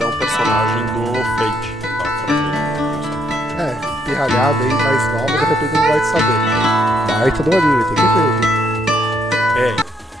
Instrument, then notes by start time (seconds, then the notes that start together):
guzheng
Already playing: D3
0.00 D5
0.20 B4 B5 D6
0.26 A5
0.31 E5 F#5
0.39 B4 D5
0.44 A2 A4
1.14 B4
1.38 A4
1.83 B4
2.05 A4
2.28 D3 D5
2.53 A3
2.78 D4
3.03 E4
3.28 A4 E5
3.82 D5
4.08 B4
4.28 A2 A4
4.70 D5
4.79 B4
5.28 A4
5.75 B4
6.16 A2 A4
6.40 F#5 A5
6.47 E5
6.52 B4 D5
6.57 F#4 A4
6.64 E4
7.08 F#4
7.34 E4
7.52 B4
7.96 A2 A4
8.42 E5
8.87 D5
9.32 B4
9.78 A4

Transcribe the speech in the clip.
é um personagem do Fate, tá? Pra quem não, não sabe. É, pirralhada aí mais nova, de repente não vai saber. Baita do anime, tem que ver, viu? É,